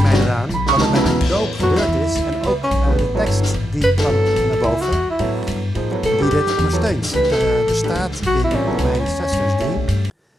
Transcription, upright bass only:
Already playing: G1
0.22 A1
0.49 B1
0.76 C#2
1.04 E2
1.32 A2
1.59 F#2
1.70 E2
1.79 C#2
1.88 E2
2.15 D2
2.43 C#2
2.71 B1
2.99 A1
3.26 G1
3.54 A1
3.81 F#1
4.08 G1
4.35 A1
4.64 C#2
4.91 E2
5.07 muted upright bass stroke
5.19 A2
5.47 G2
5.75 A2
6.03 B2
6.12 A2
6.21 G2
6.31 F#2
6.58 E2
6.86 A1
7.13 C#2
7.40 B1
7.67 A1
7.95 C#2
8.22 B1
8.50 A1
8.78 C#2
9.05 E2
9.32 G2
9.60 B2
9.88 G2

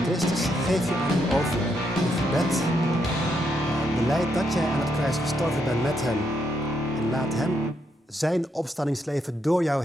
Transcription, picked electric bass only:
0.00 A#1
0.22 A#1
0.44 C2
0.66 A#1
0.88 A#1
1.10 A#1
1.31 D2
1.52 A#1
1.75 A#1
1.96 A#1
2.17 C2
2.62 A#1
3.04 D1

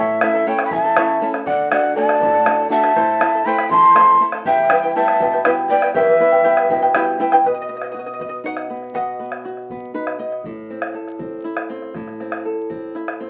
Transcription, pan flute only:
0.48 C#5
0.64 G5
0.73 E5
1.47 D5
1.72 D5
1.97 D5
2.71 E5
3.46 G5
3.72 A5
4.47 E5
4.97 E5
5.70 D5
5.95 B4

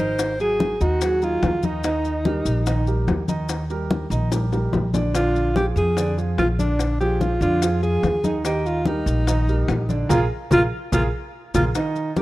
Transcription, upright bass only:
Already playing: G#1
0.81 D#2
1.42 D#2
2.45 A#1
3.07 D#2
4.10 A#1
4.73 A#1
5.76 F2
6.38 A#1
7.41 F2
8.03 D#2
9.06 A#1
9.68 A#1
10.10 A#1
10.51 A#1
10.92 A#1
11.54 A#1

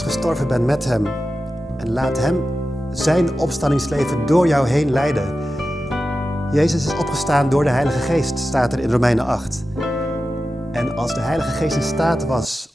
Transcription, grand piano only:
0.06 A2 C4 E4 A4 C5
2.01 C3 C4 E4 G4 C5
2.98 C3 C4 D#4 G4 A4
3.96 D3 B3 D4 G4 B4
4.92 D3 A3 D4 E4 A4
5.00 F#4
5.90 G2 B3 D4 G4 B4
6.86 G2 D4 F4 G4 B4
7.82 C3 C4 E4 G4 C5
9.76 A2 C4 E4 A4 B4
9.85 C5
11.70 D3 A3 D4 G4 A4

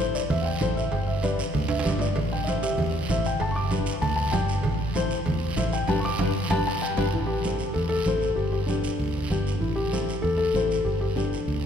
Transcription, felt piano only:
0.15 D5
0.30 E5
0.41 F#5 G5
0.77 E5
0.92 G5
1.07 E5
1.23 B4 D5
1.69 E5
2.01 D5
2.17 D5
2.32 G5
2.44 D#5
2.48 E5
2.62 G4 E5
3.10 E5
3.26 G5
3.41 A5
3.51 C#6
3.56 D6
4.02 A5
4.16 A5
4.32 G5
5.57 E5
5.73 G5
5.89 A5
6.00 C#6
6.05 D6
6.51 A5
6.67 A5
6.82 G5
7.13 E4
7.26 G4
7.74 A4
7.89 A4
8.36 G4
8.52 G4
8.66 D4
9.60 E4
9.75 G4
10.22 A4
10.37 A4
10.84 G4
11.01 G4
11.16 D4

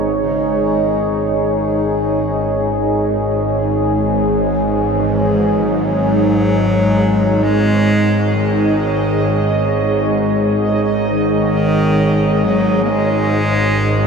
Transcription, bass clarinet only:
0.19 C#3
0.64 D#3
1.09 D#3
4.72 E3
5.64 F#3
7.43 G#3
8.34 D#3
11.09 D#3
12.44 F#3
12.84 A#3
12.90 G#3

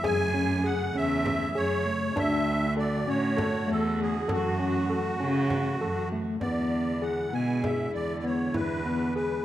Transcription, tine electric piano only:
0.04 G#4
0.34 C#4
0.64 G#4
0.95 C#4
1.55 G#4
1.86 A3
2.16 D4
2.77 A4
3.08 C#4
3.37 A4
3.68 A3
4.29 A4
4.60 C#4
4.90 A4
5.20 C#4
5.81 A4
6.12 A3
6.42 B3
7.02 G#4
7.33 B3
7.64 G#4
8.24 B3
8.54 E4
8.85 B3
9.16 G#4

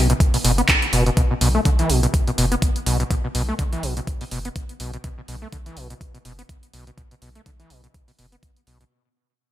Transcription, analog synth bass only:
Already playing: B1
0.44 F#1
0.93 F#1
1.41 B1
1.65 B1
1.90 B1
2.38 F#1
2.86 B1
3.35 B1
3.59 B1
3.83 B1
4.32 F#1
4.80 B1
5.28 B1
5.53 B1
5.77 B1
6.25 F#1
6.74 B1
7.22 B1
7.46 B1
7.70 B1
8.19 F#1
8.67 B1

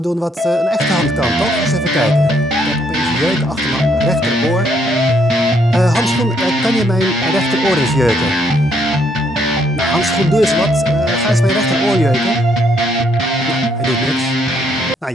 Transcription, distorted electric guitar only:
0.80 D2
1.02 D2
1.23 E2
1.44 F2
1.66 D2
1.87 D2
2.08 D2
2.30 D2
2.51 D2
2.73 D2
2.94 E2
3.16 F2
3.37 D2
3.58 D2
3.79 D2
4.00 D2
4.23 A#2
4.44 A#2
4.65 C3
4.87 C3
5.09 A#2
5.30 A#2
5.52 A#2
5.73 A#2
5.95 A#2
6.16 A#2
6.38 C3
6.59 C3
6.80 A#2
7.01 A#2
7.22 C3
7.65 D2
7.87 D2
8.09 E2
8.29 F2
8.50 D2
8.72 D2
8.94 D2
9.16 D2
9.36 D2
9.58 D2
9.79 E2
10.01 F2
10.22 D2
10.43 D2
10.64 D2
10.86 D2
11.07 A#2
11.29 A#2
11.49 C3
11.72 C3
11.94 A#2
12.14 A#2
12.35 A#2
12.56 A#2
12.78 A#2
13.00 A#2
13.20 C3
13.42 C3
13.64 A#2
13.84 A#2
14.05 C3
14.48 F2 C3
14.55 F2 C3
14.62 F2 C3
14.71 F2 C3
14.79 F2 C3
14.87 F2 C3

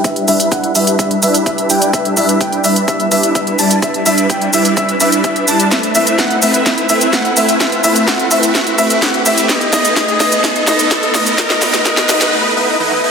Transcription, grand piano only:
0.04 E5
0.28 E5
0.52 F#5
0.75 E5
0.99 E5
1.23 E5
1.46 E5
1.70 G5
1.93 E5
2.17 E5
2.41 G5
2.64 E5
2.88 E5
3.12 E5
3.35 E5
3.59 A5
3.82 E5
4.06 E5
4.30 G5
4.53 E5
4.77 E5
5.01 E5
5.24 E5
5.48 A5
5.72 E5
5.95 E5
6.19 F#5
6.42 E5
6.66 E5
6.90 E5
7.13 F#5
7.37 E5
7.60 E5
7.84 E5
8.07 F#5
8.31 E5
8.55 E5
8.78 E5
9.02 F#5
9.26 E5
9.49 D#5
9.73 D#5
9.97 D#5
10.20 D#5
10.44 D#5
10.67 D#5
10.91 D#5
11.15 D#5
11.38 D#5
11.62 D#5
11.85 D#5
12.09 D#5

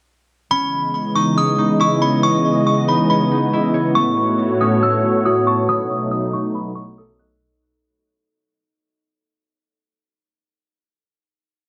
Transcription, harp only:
0.51 C#4
1.15 D#4
1.37 C#4
1.58 D#4
1.80 E4
2.02 C#5
2.23 C#4
2.88 D#4
3.10 C#4
3.31 D#4
3.53 E4
3.74 C#5
3.96 A3
4.61 C#4
4.83 A3
5.04 C#4
5.26 F#4
5.47 A5
5.68 B3
6.34 D#4
6.55 B3
6.76 D#4
6.98 A4
7.20 D#5

